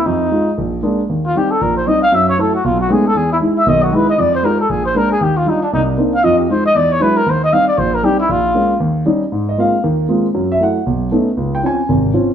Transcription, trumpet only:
X:1
M:4/4
L:1/8
Q:"Swing" 1/4=233
K:Eb
V:1 name="Trumpet"
E4 z4 | z F G =A B c e f | _f _d =A _G =F ^F ^G A | ^G =E z =e ^d _G =B d |
d c B =A _A c B A | G F E D E z2 f | e G c e d _d =B _B | c e f d c B G _F |
F4 z4 | [K:Dblyd] z8 | z8 | z8 |]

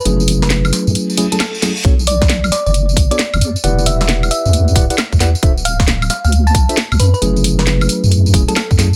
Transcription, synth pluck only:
X:1
M:4/4
L:1/16
Q:"Swing 16ths" 1/4=134
K:F#phr
V:1 name="Synth pluck"
z3 B z6 z A A z3 | z2 d z3 d d z3 d z4 | z2 e e z2 e4 z6 | z2 =f z3 f f z a z4 B B |
z3 B z6 z A A z3 |]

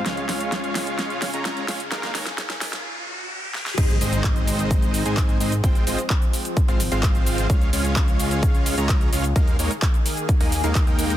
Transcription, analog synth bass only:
X:1
M:4/4
L:1/16
Q:1/4=129
K:Ab
V:1 name="Analog synth bass" clef=bass
D,,2 D,,8- D,, D,,3 D,,2 | E,,2 E,, z12 z | A,,,2 A,,,8- A,,, A,,3 A,,2 | A,,,2 A,,, z6 A,,,2 A,,,4- A,,, |
D,,2 D,,8- D,, D,,3 D,,2 | E,,2 E,, z6 E,,2 E,, E,, E,,3 |]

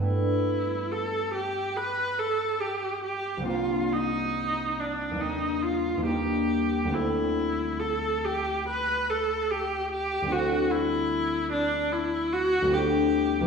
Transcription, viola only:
X:1
M:4/4
L:1/8
Q:1/4=71
K:Clyd
V:1 name="Viola"
E2 A G B A G G | =F _E2 D E F G2 | E2 A G B A G G | F E2 D E F G2 |]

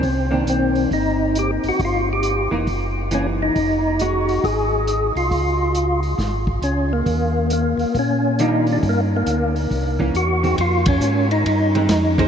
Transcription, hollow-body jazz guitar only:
X:1
M:4/4
L:1/8
Q:"Swing" 1/4=137
K:Fdor
V:1 name="Hollow-body jazz guitar"
z [E,B,D]3 z4 | z3 [_F,B,E] z2 [F,B,E]2 | z2 [A,E]3 z3 | z8 |
z6 [E,G,DF]2 | z4 z [=E,B,_D] z [_E,A,C] | z4 z [E,A,C] z [B,_DAc] |]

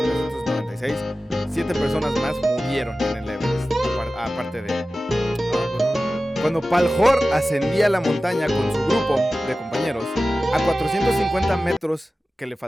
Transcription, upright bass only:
X:1
M:4/4
L:1/8
Q:"Swing" 1/4=142
K:Fm
V:1 name="Upright bass" clef=bass
C,,2 B,,,2 A,,,2 G,,,2 | F,,,4 C,,4 | C,,4 F,,4 | B,,,4 F,,,4 |
E,,4 B,,,4 | A,,,4 E,,4 | C,,4 D,,2 =E,,2 |]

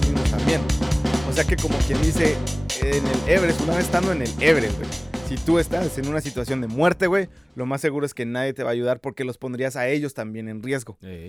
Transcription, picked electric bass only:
X:1
M:4/4
L:1/8
Q:"Swing 16ths" 1/4=135
K:Gm
V:1 name="Picked electric bass" clef=bass
D,,6 z G,,, | G,,,4 z D,,3- | D,,6 F,,, B,,, | G,,,4 z D,,3- |
D,,6 B,,,2 |]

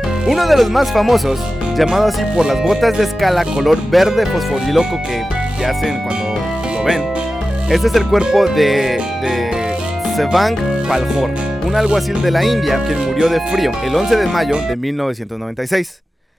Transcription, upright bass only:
X:1
M:4/4
L:1/16
Q:1/4=114
K:Fm
V:1 name="Upright bass" clef=bass
F,,,2 z F,,,4- F,,, F,,,4 G,,,4 | A,,,2 z A,,,4- A,,, A,,,4 A,,,4 | G,,,2 z G,,,4- G,,, G,,,4 G,,4 | C,,2 z C,,4- C,, C,,4 C,,2 =E,,2 |
F,,2 z F,,4- F,, F,,4 F,,4 | D,,2 z D,,4- D,, D,,4 D,,4 | B,,,2 z B,,,4- B,,, B,,,4 B,,,4 |]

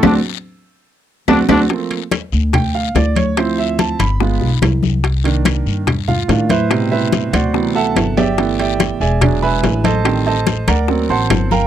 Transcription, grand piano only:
X:1
M:4/4
L:1/8
Q:1/4=144
K:Dphr
V:1 name="Grand piano"
[CD^F] z4 z [CDF] [CDF] | z4 g f d ^c | c =e a =b3 z2 | z4 z [Ff]2 [=E=Bc=e]- |
[=E=Bc=e] [EBce]2 [^Fcd^f]2 [Aefa]2 [Gdeg]- | [Gd=eg] [Gdeg]2 [_Ade_a]2 [=Be^g=b]2 [=Ac_e=a]- | [Acea] [Acea]2 [Bd^fb]2 [cfac']2 [B=fgb] |]
V:2 name="Grand piano"
z8 | [F,A,B,C] z6 z | [F,C=E]3 z [_A,=B,F] z3 | z [E,B,D]3 z2 [E,B,D] z |
[=B,,C,G,]4 [C,=E,^F,=B,]3 z | [=E,A,=B,]3 z [^F,^G,D]4 | [E,G,C] z3 [^F,B,C]3 z |]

